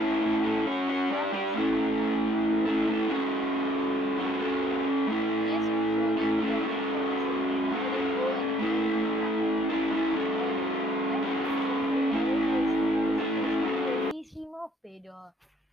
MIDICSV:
0, 0, Header, 1, 2, 480
1, 0, Start_track
1, 0, Key_signature, 3, "major"
1, 0, Tempo, 439883
1, 1682, Time_signature, 4, 2, 24, 8
1, 15399, End_track
2, 0, Start_track
2, 0, Title_t, "Overdriven electric guitar"
2, 0, Program_c, 0, 29
2, 0, Note_on_c, 0, 45, 85
2, 0, Note_on_c, 0, 52, 76
2, 0, Note_on_c, 0, 57, 89
2, 4, Note_on_c, 0, 61, 96
2, 10, Note_on_c, 0, 64, 96
2, 19, Note_on_c, 0, 69, 98
2, 215, Note_off_c, 0, 45, 0
2, 225, Note_off_c, 0, 52, 0
2, 228, Note_on_c, 0, 45, 82
2, 234, Note_off_c, 0, 57, 0
2, 238, Note_off_c, 0, 61, 0
2, 238, Note_on_c, 0, 52, 89
2, 245, Note_off_c, 0, 64, 0
2, 247, Note_on_c, 0, 57, 90
2, 251, Note_on_c, 0, 61, 91
2, 252, Note_off_c, 0, 69, 0
2, 258, Note_on_c, 0, 64, 99
2, 265, Note_on_c, 0, 69, 98
2, 449, Note_off_c, 0, 45, 0
2, 462, Note_on_c, 0, 45, 86
2, 467, Note_off_c, 0, 52, 0
2, 468, Note_off_c, 0, 57, 0
2, 479, Note_off_c, 0, 61, 0
2, 480, Note_on_c, 0, 52, 99
2, 481, Note_on_c, 0, 57, 105
2, 483, Note_off_c, 0, 64, 0
2, 491, Note_off_c, 0, 69, 0
2, 492, Note_on_c, 0, 61, 89
2, 496, Note_on_c, 0, 64, 90
2, 504, Note_on_c, 0, 69, 98
2, 696, Note_off_c, 0, 45, 0
2, 704, Note_off_c, 0, 52, 0
2, 705, Note_off_c, 0, 57, 0
2, 708, Note_off_c, 0, 61, 0
2, 713, Note_off_c, 0, 64, 0
2, 716, Note_on_c, 0, 54, 90
2, 717, Note_off_c, 0, 69, 0
2, 721, Note_on_c, 0, 61, 105
2, 732, Note_on_c, 0, 66, 107
2, 732, Note_on_c, 0, 73, 101
2, 950, Note_off_c, 0, 54, 0
2, 963, Note_on_c, 0, 54, 86
2, 965, Note_off_c, 0, 61, 0
2, 970, Note_off_c, 0, 66, 0
2, 973, Note_off_c, 0, 73, 0
2, 978, Note_on_c, 0, 61, 100
2, 983, Note_on_c, 0, 66, 97
2, 986, Note_on_c, 0, 73, 100
2, 1187, Note_off_c, 0, 54, 0
2, 1195, Note_off_c, 0, 61, 0
2, 1197, Note_off_c, 0, 66, 0
2, 1199, Note_off_c, 0, 73, 0
2, 1201, Note_on_c, 0, 55, 106
2, 1212, Note_on_c, 0, 62, 102
2, 1216, Note_on_c, 0, 67, 118
2, 1225, Note_on_c, 0, 74, 118
2, 1429, Note_off_c, 0, 55, 0
2, 1436, Note_off_c, 0, 62, 0
2, 1442, Note_on_c, 0, 55, 96
2, 1443, Note_off_c, 0, 67, 0
2, 1449, Note_off_c, 0, 74, 0
2, 1450, Note_on_c, 0, 62, 89
2, 1456, Note_on_c, 0, 67, 91
2, 1462, Note_on_c, 0, 74, 104
2, 1668, Note_off_c, 0, 55, 0
2, 1672, Note_off_c, 0, 62, 0
2, 1675, Note_off_c, 0, 67, 0
2, 1678, Note_off_c, 0, 74, 0
2, 1678, Note_on_c, 0, 57, 98
2, 1696, Note_on_c, 0, 61, 106
2, 1714, Note_on_c, 0, 64, 100
2, 1725, Note_on_c, 0, 69, 98
2, 2888, Note_off_c, 0, 64, 0
2, 2891, Note_off_c, 0, 69, 0
2, 2896, Note_on_c, 0, 69, 95
2, 2915, Note_on_c, 0, 64, 95
2, 2925, Note_off_c, 0, 61, 0
2, 2930, Note_on_c, 0, 61, 81
2, 2933, Note_off_c, 0, 57, 0
2, 2938, Note_on_c, 0, 57, 76
2, 3127, Note_off_c, 0, 64, 0
2, 3128, Note_off_c, 0, 57, 0
2, 3133, Note_on_c, 0, 57, 82
2, 3151, Note_off_c, 0, 61, 0
2, 3155, Note_on_c, 0, 61, 91
2, 3169, Note_on_c, 0, 64, 104
2, 3178, Note_off_c, 0, 69, 0
2, 3183, Note_on_c, 0, 69, 100
2, 3352, Note_off_c, 0, 57, 0
2, 3356, Note_on_c, 0, 54, 87
2, 3375, Note_off_c, 0, 64, 0
2, 3376, Note_off_c, 0, 61, 0
2, 3381, Note_on_c, 0, 61, 99
2, 3396, Note_on_c, 0, 66, 115
2, 3406, Note_off_c, 0, 69, 0
2, 3410, Note_on_c, 0, 69, 102
2, 4552, Note_off_c, 0, 54, 0
2, 4565, Note_on_c, 0, 54, 84
2, 4572, Note_off_c, 0, 66, 0
2, 4576, Note_off_c, 0, 61, 0
2, 4580, Note_on_c, 0, 61, 72
2, 4601, Note_on_c, 0, 66, 86
2, 4604, Note_off_c, 0, 69, 0
2, 4608, Note_on_c, 0, 69, 85
2, 4795, Note_off_c, 0, 54, 0
2, 4806, Note_off_c, 0, 69, 0
2, 4811, Note_on_c, 0, 69, 91
2, 4813, Note_off_c, 0, 66, 0
2, 4827, Note_on_c, 0, 66, 88
2, 4837, Note_off_c, 0, 61, 0
2, 4841, Note_on_c, 0, 61, 84
2, 4860, Note_on_c, 0, 54, 69
2, 5287, Note_off_c, 0, 66, 0
2, 5304, Note_off_c, 0, 54, 0
2, 5533, Note_on_c, 0, 57, 104
2, 5544, Note_off_c, 0, 61, 0
2, 5548, Note_on_c, 0, 61, 97
2, 5567, Note_on_c, 0, 64, 105
2, 5576, Note_off_c, 0, 69, 0
2, 5581, Note_on_c, 0, 69, 117
2, 6723, Note_off_c, 0, 69, 0
2, 6728, Note_on_c, 0, 69, 90
2, 6738, Note_off_c, 0, 64, 0
2, 6751, Note_on_c, 0, 64, 90
2, 6758, Note_off_c, 0, 61, 0
2, 6762, Note_on_c, 0, 61, 73
2, 6774, Note_off_c, 0, 57, 0
2, 6778, Note_on_c, 0, 57, 76
2, 6969, Note_off_c, 0, 57, 0
2, 6971, Note_off_c, 0, 64, 0
2, 6974, Note_on_c, 0, 57, 84
2, 6986, Note_off_c, 0, 61, 0
2, 6990, Note_on_c, 0, 61, 88
2, 7003, Note_on_c, 0, 64, 99
2, 7012, Note_off_c, 0, 69, 0
2, 7016, Note_on_c, 0, 69, 93
2, 7199, Note_off_c, 0, 57, 0
2, 7204, Note_on_c, 0, 54, 90
2, 7217, Note_off_c, 0, 64, 0
2, 7220, Note_off_c, 0, 61, 0
2, 7224, Note_on_c, 0, 61, 93
2, 7240, Note_on_c, 0, 66, 115
2, 7245, Note_off_c, 0, 69, 0
2, 7249, Note_on_c, 0, 69, 108
2, 8398, Note_off_c, 0, 54, 0
2, 8416, Note_off_c, 0, 66, 0
2, 8421, Note_on_c, 0, 54, 81
2, 8430, Note_off_c, 0, 61, 0
2, 8435, Note_on_c, 0, 61, 82
2, 8449, Note_on_c, 0, 66, 83
2, 8461, Note_off_c, 0, 69, 0
2, 8465, Note_on_c, 0, 69, 79
2, 8647, Note_off_c, 0, 54, 0
2, 8659, Note_off_c, 0, 69, 0
2, 8661, Note_off_c, 0, 66, 0
2, 8663, Note_on_c, 0, 69, 88
2, 8676, Note_on_c, 0, 66, 86
2, 8687, Note_off_c, 0, 61, 0
2, 8692, Note_on_c, 0, 61, 84
2, 8701, Note_on_c, 0, 54, 78
2, 9134, Note_off_c, 0, 66, 0
2, 9146, Note_off_c, 0, 54, 0
2, 9371, Note_on_c, 0, 57, 89
2, 9395, Note_off_c, 0, 61, 0
2, 9399, Note_on_c, 0, 61, 94
2, 9411, Note_on_c, 0, 64, 105
2, 9413, Note_off_c, 0, 69, 0
2, 9417, Note_on_c, 0, 69, 110
2, 10575, Note_off_c, 0, 69, 0
2, 10579, Note_off_c, 0, 64, 0
2, 10579, Note_on_c, 0, 69, 90
2, 10596, Note_on_c, 0, 64, 75
2, 10607, Note_off_c, 0, 61, 0
2, 10611, Note_on_c, 0, 61, 89
2, 10618, Note_off_c, 0, 57, 0
2, 10623, Note_on_c, 0, 57, 78
2, 10806, Note_off_c, 0, 57, 0
2, 10810, Note_on_c, 0, 57, 87
2, 10812, Note_off_c, 0, 64, 0
2, 10825, Note_off_c, 0, 61, 0
2, 10829, Note_on_c, 0, 61, 86
2, 10843, Note_on_c, 0, 64, 92
2, 10852, Note_off_c, 0, 69, 0
2, 10856, Note_on_c, 0, 69, 100
2, 11047, Note_off_c, 0, 57, 0
2, 11051, Note_on_c, 0, 54, 104
2, 11055, Note_off_c, 0, 64, 0
2, 11057, Note_off_c, 0, 61, 0
2, 11062, Note_on_c, 0, 61, 103
2, 11083, Note_on_c, 0, 66, 103
2, 11090, Note_off_c, 0, 69, 0
2, 11095, Note_on_c, 0, 69, 119
2, 12235, Note_off_c, 0, 54, 0
2, 12248, Note_on_c, 0, 54, 87
2, 12251, Note_off_c, 0, 66, 0
2, 12261, Note_off_c, 0, 61, 0
2, 12266, Note_on_c, 0, 61, 80
2, 12283, Note_on_c, 0, 66, 86
2, 12294, Note_off_c, 0, 69, 0
2, 12298, Note_on_c, 0, 69, 91
2, 12475, Note_off_c, 0, 54, 0
2, 12482, Note_off_c, 0, 69, 0
2, 12486, Note_on_c, 0, 69, 98
2, 12489, Note_off_c, 0, 66, 0
2, 12502, Note_on_c, 0, 66, 94
2, 12514, Note_off_c, 0, 61, 0
2, 12519, Note_on_c, 0, 61, 85
2, 12536, Note_on_c, 0, 54, 75
2, 12960, Note_off_c, 0, 66, 0
2, 12977, Note_off_c, 0, 54, 0
2, 13209, Note_on_c, 0, 57, 96
2, 13224, Note_off_c, 0, 61, 0
2, 13229, Note_on_c, 0, 61, 103
2, 13241, Note_on_c, 0, 64, 110
2, 13253, Note_off_c, 0, 69, 0
2, 13257, Note_on_c, 0, 69, 108
2, 14380, Note_off_c, 0, 69, 0
2, 14384, Note_on_c, 0, 69, 90
2, 14389, Note_off_c, 0, 64, 0
2, 14402, Note_on_c, 0, 64, 93
2, 14416, Note_off_c, 0, 61, 0
2, 14420, Note_on_c, 0, 61, 78
2, 14433, Note_off_c, 0, 57, 0
2, 14437, Note_on_c, 0, 57, 73
2, 14626, Note_off_c, 0, 64, 0
2, 14628, Note_off_c, 0, 57, 0
2, 14632, Note_on_c, 0, 57, 86
2, 14649, Note_off_c, 0, 61, 0
2, 14653, Note_on_c, 0, 61, 86
2, 14665, Note_on_c, 0, 64, 97
2, 14676, Note_off_c, 0, 69, 0
2, 14681, Note_on_c, 0, 69, 100
2, 14856, Note_off_c, 0, 57, 0
2, 14860, Note_on_c, 0, 54, 85
2, 14874, Note_off_c, 0, 61, 0
2, 14878, Note_off_c, 0, 64, 0
2, 14878, Note_on_c, 0, 61, 104
2, 14896, Note_on_c, 0, 66, 117
2, 14903, Note_off_c, 0, 69, 0
2, 14907, Note_on_c, 0, 69, 112
2, 15399, Note_off_c, 0, 54, 0
2, 15399, Note_off_c, 0, 61, 0
2, 15399, Note_off_c, 0, 66, 0
2, 15399, Note_off_c, 0, 69, 0
2, 15399, End_track
0, 0, End_of_file